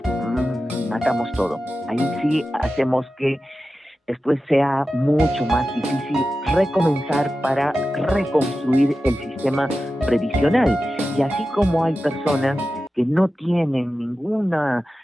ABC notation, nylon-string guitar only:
X:1
M:4/4
L:1/16
Q:1/4=93
K:Db
V:1 name="Nylon-string guitar"
[B,,F,B,DFB]2 [B,DFB] [B,DFB] [B,,F,B,DFB]2 [B,DFB] [B,DFB]3 [B,DFB] [B,DFB] [B,,F,B,DFB] [B,DFB] [B,DFB]2 | z16 | [D,A,DFA]2 [A,DFA] [DFA] [D,A,DFA] [DFA] [A,DFA]3 [DFA] [A,DFA] [DFA] [D,A,DFA]2 [A,DFA] [DFA] | [D,A,DFA]2 [A,DFA] [DFA] [D,A,DFA] [DFA] [A,DFA]3 [DFA] [A,DFA] [DFA] [D,A,DFA]2 [A,DFA] [DFA] |
[A,,D,A,DEA]2 [A,DEA] [A,DEA] [A,,D,A,DEA] [A,DEA] [A,DEA]3 [A,DEA] [A,DEA] [A,DEA] [A,,D,A,DEA]2 [A,DEA] [A,DEA] |]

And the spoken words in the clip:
mm, matamos todo. Ahí sí hacemos que después sea mucho más difícil recomenzar para reconstruir el sistema previsional. Y así como hay personas que no tienen ninguna